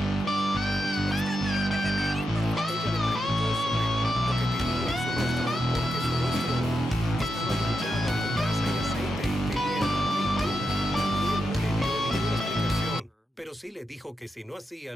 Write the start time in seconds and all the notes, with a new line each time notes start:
Already playing: G1 G2 D3 G3 B3 D4 G4
0.25 G2 D3 G3 B3 D4 G4 D5
0.54 G1 G2 D3 G3 B3 D4 G4 G5
0.83 G2 D3 G3 B3 D4 G4
0.95 G1 F#5
1.12 G2 D3 G3 B3 D4 G4 A5
1.40 G1 G2 D3 G3 B3 D4 G4
1.54 G5
1.70 G2 D3 G3 B3 D4 G4 G5
1.84 G1
1.99 G2 D3 G3 B3 D4 G4
2.28 A1 A2 E3 A3 C#4 E4
2.57 A2 E3 A3 C#4 E4 E5
2.85 A1 A2 E3 A3 C#4 E4
3.04 D5
3.15 A2 E3 A3 C#4 E4 C#5
3.28 A1
3.43 A2 E3 A3 C#4 E4
3.71 A1 A2 E3 A3 C#4 E4
4.01 A2 E3 A3 C#4 E4
4.05 D5
4.15 B1
4.30 A2 E3 A3 C#4 E4 E5
4.57 E1 E2 B2 E3 G#3 B3 E4, kick, open hi-hat
4.87 E2 B2 E3 G#3 B3 E4 F#5, kick, open hi-hat
5.16 E1 E2 B2 E3 G#3 B3 E4, snare, open hi-hat
5.45 E2 B2 E3 G#3 B3 E4 E5, open hi-hat
5.60 E1
5.73 E2 B2 E3 G#3 B3 E4, kick, open hi-hat
6.03 E1 E2 B2 E3 G#3 B3 E4, open hi-hat
6.32 E2 B2 E3 G#3 B3 E4, snare, open hi-hat
6.47 E1
6.61 E2 B2 E3 G#3 B3 E4, open hi-hat
6.91 A1 A2 E3 A3 C#4 E4, kick, open hi-hat
7.19 A2 E3 A3 C#4 E4 E5, kick, open hi-hat
7.49 A1 A2 E3 A3 C#4 E4, snare, open hi-hat
7.78 A2 E3 A3 C#4 E4, open hi-hat
7.83 G#5
7.92 A1, snare
8.07 A2 E3 A3 C#4 E4 F#5, kick, open hi-hat
8.35 A1 A2 E3 A3 C#4 E4 E5, open hi-hat
8.65 A2 E3 A3 C#4 E4, snare, open hi-hat
8.79 F#1
8.93 A2 E3 A3 C#4 E4, open hi-hat
9.21 G1 G2 D3 G3 B3 D4 G4, kick, open hi-hat
9.51 G2 D3 G3 B3 D4 G4, kick, open hi-hat
9.56 B4
9.80 G1 G2 D3 G3 B3 D4 G4 D5, snare, open hi-hat
10.10 G2 D3 G3 B3 D4 G4, open hi-hat
10.24 G1, snare
10.38 G2 D3 G3 B3 D4 G4 E5, kick, open hi-hat
10.67 G1 G2 D3 G3 B3 D4 G4, open hi-hat
10.95 G2 D3 G3 D5, snare, open hi-hat
10.99 B3 D4 G4
11.10 G1
11.26 G2 D3 G3 B3 D4 G4, open hi-hat
11.55 A1 A2 E3 A3 C#4 A4, kick, open hi-hat
11.82 A2 E3 A3 C#5, kick, open hi-hat
11.86 C#4 A4
12.11 A1 A2 E3 A3 C#4 A4 E5, snare, open hi-hat
12.40 A2 E3 A3 C#4 A4 E5, open hi-hat
12.55 A1
12.69 A2 E3 A3 C#4 A4, kick, open hi-hat